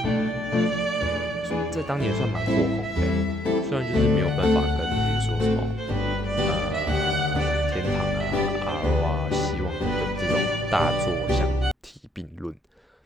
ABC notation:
X:1
M:4/4
L:1/16
Q:"Swing" 1/4=123
K:G
V:1 name="Violin"
d12- d3/2 ^c/2 d2 | c2 e4 e6 z2 e2 | d2 f4 f6 z2 c2 | B2 d4 e2 f4 d2 c2 |
d2 e2 d2 c2 B6 c2 | B2 d4 d6 z2 f2 |]
V:2 name="Steel-string acoustic guitar"
[B,,=F,A,DA]2 z2 [B,,F,A,DA]2 z2 [E,B,D^G]2 z2 [E,B,DG]2 z2 | [E,G,CEA]2 z2 [E,G,CEA]2 z2 [E,G,CEA]2 z2 [E,G,CEA]2 z2 | [D,A,CFA]2 z2 [D,A,CFA]2 z2 [D,A,CFA]2 z2 [D,A,CFA]2 z2 | [D,F,B,DG]2 z2 [D,F,B,DG]2 z2 [D,F,B,DG]2 z2 [D,F,B,DG]2 z2 |
[D,F,B,DG]2 z2 [D,F,B,DG]2 z2 [D,F,B,DG]2 z2 [D,F,B,DG]2 z2 | [D,F,B,DG]2 z2 [D,F,B,DG]2 z2 [D,F,B,DG]2 z2 [D,F,B,DG]2 z2 |]
V:3 name="Steel-string acoustic guitar"
z16 | [E,G,CEA]2 z2 [E,G,CEA]2 z2 [E,G,CEA]2 z2 [E,G,CEA]2 z2 | [D,A,CFA]2 z2 [D,A,CFA]2 z2 [D,A,CFA]2 z2 [D,A,CFA]2 z2 | [D,F,B,DG]2 z2 [D,F,B,DG]2 z2 [D,F,B,DG]2 z2 [D,F,B,DG]2 z2 |
[D,F,B,DG]2 z2 [D,F,B,DG]2 z2 [D,F,B,DG]2 z2 [D,F,B,DG]2 z2 | [D,F,B,DG]2 z2 [D,F,B,DG]2 z2 [D,F,B,DG]2 z2 [D,F,B,DG]2 z2 |]
V:4 name="Upright bass" clef=bass
B,,,8 E,,8 | A,,,8 E,,8 | D,,8 A,,,8 | G,,,8 D,,8 |
G,,,8 D,,8 | G,,,4 A,,,4 B,,,4 C,,4 |]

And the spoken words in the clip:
在当年算蛮火红的，虽然就是没有办法跟比如说什么。呃，天堂啊，R 啊，希望等等这种大作相提并论，